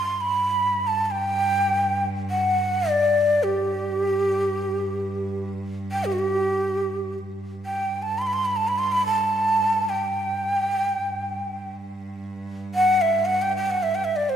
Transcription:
Already playing: G2 C6
0.21 B5
0.87 A5
1.06 A5
1.11 G5
2.30 F#5
2.90 D5
3.43 G4
3.52 G2
5.92 G5
6.05 G4
6.12 F#4
6.19 G4
7.28 G2
7.66 G5
8.02 A5
8.18 B5 C6
8.27 B5
8.33 C6
8.45 B5
8.56 A5
8.68 B5
8.79 C6
8.92 B5
9.06 A5
9.89 G5
11.05 G2
12.75 F#5
13.02 E5
13.25 F#5
13.42 G5
13.56 G5
13.70 F#5
13.83 E5
13.95 G5
14.04 E5
14.16 D5
14.29 C5

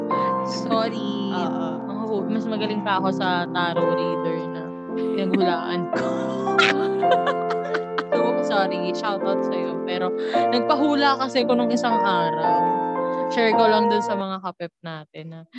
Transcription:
Already playing: A#1 F3 A3 D4 A#4 A#5
0.11 C2 C5 C6
0.55 F3 A3 C4
0.95 F3 A3 C4
1.36 F3 A3 C4
1.77 F3 A3 C4
2.17 F3 A3 C4
2.56 C2
2.97 E3 G3 C4
3.38 E3 G3 C4
3.76 F2 C4 A4 C5
4.88 F3 A3 C4 A4
5.41 F4 F5
5.93 C2 G3 A#3 C4 E4 G4 C5 E5
6.47 G4 G5
7.02 F2 F4 A4 C5 F5
8.12 F3 A3 C4 D4 F4 A4 D5
9.20 F3 A3 C4 G4 A4 C5
9.78 A4
10.33 A#2 F4 A#4 D5 F5
11.39 F3 A#3 D4 D5
11.90 A#4 A#5
12.44 F2 F3 C4 D#4 A4 C5 F5 A5
12.95 C5 C6
13.52 A#2 A#4 F5 A#5
14.08 D5

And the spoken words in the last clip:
sorry. Oo. Manghu- mas magaling pa ako sa tarot reader na pinaghulaan ko. so, sorry. Shout out sa'yo. Pero, nagpahula kasi ko nung isang araw. Share ko lang dun sa mga kapep natin na